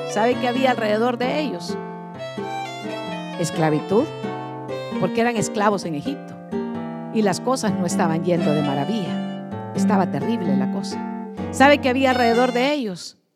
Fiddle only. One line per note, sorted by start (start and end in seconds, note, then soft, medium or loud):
0.00 0.11 E5 medium
0.10 0.32 D5 medium
0.32 0.97 C#5 medium
2.19 2.38 E5 medium
2.41 2.66 G5 loud
2.65 2.86 F5 medium
2.88 3.13 E5 medium
3.12 3.35 D#5 medium
3.34 3.58 C#5 medium
3.57 3.80 C5 medium
3.79 4.47 A4 medium
4.71 4.97 C5 medium
4.95 5.63 A#4 medium
8.39 8.66 E5 medium
8.64 9.31 D5 medium
12.10 12.36 F#5 loud
12.34 12.69 F5 medium